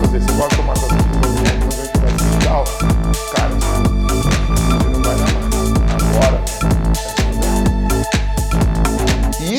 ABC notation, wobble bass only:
X:1
M:4/4
L:1/16
Q:"Swing 16ths" 1/4=126
K:Cmix
V:1 name="Wobble bass" clef=bass
G,,,2 A,,, z6 z A,,, A,,,3 z2 | z12 A,,,2 G,,,2- | G,,,2 A,,, z4 z C,,2 A,,,4 A,,,2 | z12 A,,,2 G,,,2- |
G,,,2 A,,, z6 z A,,, A,,,3 z2 |]